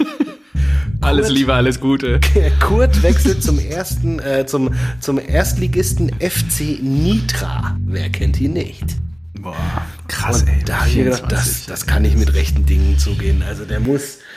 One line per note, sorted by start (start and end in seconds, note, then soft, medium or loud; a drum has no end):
0.55 0.75 C#2 medium
0.55 cabasa soft
0.71 cabasa soft
0.85 0.95 G#1 medium
1.01 1.11 C#2 medium
1.01 cabasa medium
1.17 cabasa soft
1.32 cabasa soft
1.46 1.56 B1 medium
1.63 cabasa medium
1.77 cabasa soft
1.93 cabasa soft
2.07 2.60 C#2 medium
2.23 cabasa medium
2.38 cabasa soft
2.54 cabasa soft
2.68 3.21 C#2 medium
2.84 cabasa medium
2.99 cabasa soft
3.15 cabasa soft
3.29 3.40 G#1 medium
3.45 3.55 C#2 medium
3.45 cabasa medium
3.61 cabasa soft
3.77 cabasa soft
3.90 4.01 B1 medium
4.07 cabasa medium
4.22 cabasa soft
4.38 cabasa soft
4.67 4.77 B1 medium
4.67 cabasa medium
4.84 cabasa soft
4.99 cabasa soft
5.29 5.39 C#2 medium
5.29 cabasa medium
5.44 5.64 B1 medium
5.44 cabasa soft
5.60 cabasa soft
5.74 5.85 F#1 medium
5.90 6.00 B1 medium
5.90 cabasa medium
6.06 cabasa medium
6.22 cabasa soft
6.36 6.46 A1 medium
6.53 cabasa medium
6.68 cabasa soft
6.83 cabasa soft
6.97 7.50 B1 medium
7.14 cabasa medium
7.29 cabasa soft
7.45 cabasa soft
7.58 8.11 F#1 medium
7.75 cabasa medium
7.90 cabasa soft
8.06 cabasa soft
8.20 8.30 C#2 medium
8.35 8.45 F#1 medium
8.35 cabasa medium
8.51 cabasa medium
8.67 cabasa soft
8.81 8.91 E1 medium
8.97 cabasa medium
9.12 cabasa soft
9.28 cabasa soft
9.58 9.68 E1 medium
9.58 cabasa medium
9.73 cabasa medium
9.89 cabasa soft
10.19 10.29 F#1 medium
10.19 cabasa medium
10.34 10.54 C#2 medium
10.34 cabasa soft
10.50 cabasa soft
10.64 10.75 G#1 medium
10.80 10.90 C#2 medium
10.80 cabasa medium
10.95 cabasa soft
11.11 cabasa soft
11.25 11.36 B1 medium
11.42 cabasa medium
11.57 cabasa soft
11.72 cabasa soft
11.87 12.40 C#2 medium
12.03 cabasa medium
12.18 cabasa soft
12.33 cabasa soft
12.48 13.01 C#2 medium
12.64 cabasa medium
12.79 cabasa soft
12.95 cabasa soft
13.09 13.20 G#1 medium
13.25 13.35 C#2 loud
13.25 cabasa medium
13.40 cabasa soft
13.56 cabasa soft
13.70 13.81 B1 medium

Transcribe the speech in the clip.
Alles Kurt- Liebe, alles Gute. Kurt wechselt zum ersten, äh, zum, zum Erstligisten FC Nitra. Wer kennt ihn nicht? Boah, krass, Und ey. da habe ich mir gedacht, 24, das, das kann nicht mit rechten Dingen zugehen. Also der muss,